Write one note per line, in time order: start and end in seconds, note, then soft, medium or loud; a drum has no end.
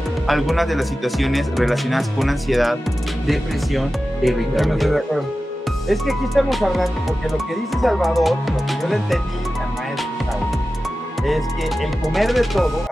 0.00 0.47 A#2 medium
0.00 0.47 D#3 medium
0.00 0.47 F#4 medium
0.06 0.17 D#2 loud
0.06 0.46 A#4 medium
0.06 closed hi-hat medium
0.17 0.40 D#1 loud
0.17 kick loud
0.39 0.48 A#1 loud
0.49 0.83 C#2 loud
0.49 2.20 C#3 medium
0.49 2.20 G#3 medium
0.49 2.20 E4 medium
0.49 kick loud
0.49 closed hi-hat medium
0.82 0.92 B1 loud
0.82 closed hi-hat medium
1.14 1.48 C#2 loud
1.14 kick loud
1.14 closed hi-hat medium
1.35 closed hi-hat medium
1.47 1.56 E2 loud
1.57 1.91 C#3 loud
1.57 kick medium
1.57 closed hi-hat medium
1.68 closed hi-hat medium
1.78 snare loud
1.78 clap medium
1.90 1.99 E3 loud
2.00 2.21 G#2 loud
2.00 closed hi-hat medium
2.21 2.63 D#1 loud
2.21 3.92 D#3 medium
2.21 3.92 A#3 medium
2.21 3.92 F#4 medium
2.21 kick loud
2.21 closed hi-hat medium
2.54 closed hi-hat medium
2.65 closed hi-hat medium
2.86 3.28 A#1 loud
2.86 kick medium
2.86 closed hi-hat soft
2.92 closed hi-hat medium
2.98 closed hi-hat medium
3.03 closed hi-hat medium
3.08 snare loud
3.08 clap medium
3.08 closed hi-hat medium
3.29 3.50 D#1 loud
3.29 kick medium
3.29 cross-stick medium
3.51 3.62 A#1 loud
3.51 closed hi-hat medium
3.62 3.93 D#1 loud
3.62 kick loud
3.94 4.56 E1 loud
3.94 4.80 E3 medium
3.94 4.80 B3 medium
3.94 4.80 G#4 medium
3.94 4.25 C#5 loud
3.94 kick loud
3.94 closed hi-hat medium
4.27 4.35 B4 medium
4.27 closed hi-hat medium
4.37 4.78 A#4 medium
4.59 4.80 E1 loud
4.59 kick medium
4.59 closed hi-hat medium
4.80 5.21 G#4 medium
4.80 kick loud
4.80 snare medium
5.24 5.64 G#4 medium
5.67 6.55 D#1 loud
5.67 7.38 D#3 medium
5.67 7.38 A#3 medium
5.67 7.38 F#4 medium
5.67 5.98 D#6 loud
5.67 kick loud
5.67 closed hi-hat medium
5.67 crash loud
6.00 6.08 C#6 medium
6.00 closed hi-hat medium
6.10 6.51 B5 medium
6.10 closed hi-hat medium
6.32 closed hi-hat medium
6.53 6.66 C#1 loud
6.53 6.94 A#5 loud
6.53 snare loud
6.53 clap loud
6.65 6.74 D#1 loud
6.75 6.95 A#1 loud
6.75 kick loud
6.75 cross-stick medium
6.86 closed hi-hat medium
6.96 7.07 D#2 loud
6.96 7.37 A#5 medium
7.08 7.31 D#1 loud
7.08 kick loud
7.08 closed hi-hat medium
7.29 7.39 A#1 loud
7.29 closed hi-hat medium
7.39 9.10 C#3 medium
7.39 9.10 G#3 medium
7.39 9.10 E4 medium
7.39 7.71 C#6 loud
7.39 closed hi-hat medium
7.72 8.27 C#2 loud
7.72 7.81 B5 medium
7.72 kick loud
7.72 closed hi-hat medium
7.83 8.23 A#5 medium
8.04 closed hi-hat medium
8.16 closed hi-hat medium
8.26 8.46 C#3 loud
8.26 8.66 G#5 medium
8.26 snare medium
8.26 closed hi-hat medium
8.47 8.82 C#3 loud
8.47 kick medium
8.47 cross-stick medium
8.59 closed hi-hat medium
8.69 9.09 G#5 medium
8.69 snare loud
8.69 clap medium
8.80 8.90 E3 loud
8.80 closed hi-hat medium
8.90 9.11 G#2 loud
9.12 9.74 D#1 loud
9.12 10.83 D#3 medium
9.12 10.83 A#3 medium
9.12 10.83 F#4 medium
9.12 9.43 D#6 loud
9.12 kick loud
9.12 closed hi-hat medium
9.45 9.53 C#6 medium
9.45 closed hi-hat medium
9.55 9.96 B5 medium
9.55 closed hi-hat medium
9.77 closed hi-hat medium
9.98 10.39 A#5 loud
9.98 snare loud
9.98 clap loud
10.20 10.41 D#1 loud
10.20 kick medium
10.20 cross-stick medium
10.31 closed hi-hat medium
10.42 10.53 A#1 loud
10.42 10.82 A#5 medium
10.53 10.84 D#1 loud
10.53 kick loud
10.53 closed hi-hat medium
10.75 closed hi-hat medium
10.85 12.56 E3 medium
10.85 12.56 B3 medium
10.85 12.56 G#4 medium
10.85 11.16 C#6 loud
10.85 closed hi-hat medium
11.18 11.73 E1 loud
11.18 11.26 B5 medium
11.18 kick loud
11.18 closed hi-hat medium
11.28 11.68 A#5 medium
11.50 closed hi-hat medium
11.61 closed hi-hat medium
11.66 closed hi-hat medium
11.71 11.84 E2 loud
11.71 12.12 G#5 medium
11.71 snare medium
11.71 closed hi-hat medium
11.77 closed hi-hat soft
11.83 11.92 E1 loud
11.93 12.34 E1 loud
11.93 kick loud
11.93 cross-stick loud
12.04 closed hi-hat medium
12.14 12.55 G#5 medium
12.14 snare medium
12.22 snare medium
12.26 snare medium
12.26 closed hi-hat medium
12.36 12.57 E1 loud
12.36 snare medium
12.43 snare loud
12.50 snare loud
12.57 12.87 D#1 loud
12.57 12.87 D#3 medium
12.57 12.87 A#3 medium
12.57 12.87 F#4 medium
12.57 12.87 D#6 loud
12.57 kick loud
12.57 crash medium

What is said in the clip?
algunas de las situaciones relacionadas con ansiedad, depresión e irritabilidad. Es que aquí estamos hablando, porque lo que dice Salvador, lo que yo le entendí al maestro Chavo, es que el comer de todo